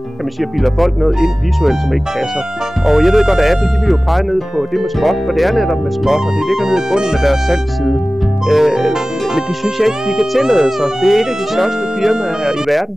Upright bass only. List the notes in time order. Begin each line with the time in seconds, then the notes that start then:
0.58 G1
1.47 D2
1.68 D2
2.76 F1
3.65 C2
3.86 C2
4.94 C2
5.82 G2
6.03 G2
7.12 C2
8.01 G2
8.22 G2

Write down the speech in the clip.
kan man sige, at bilder folk noget ind visuelt, som ikke passer. Og jeg ved godt, at Apple de vil jo pege ned på det med småt, for det er netop med småt, og det ligger nede i bunden af deres salgsside. Øh, men det synes jeg ikke, de kan tillade sig. Det er et af de største firmaer i verden.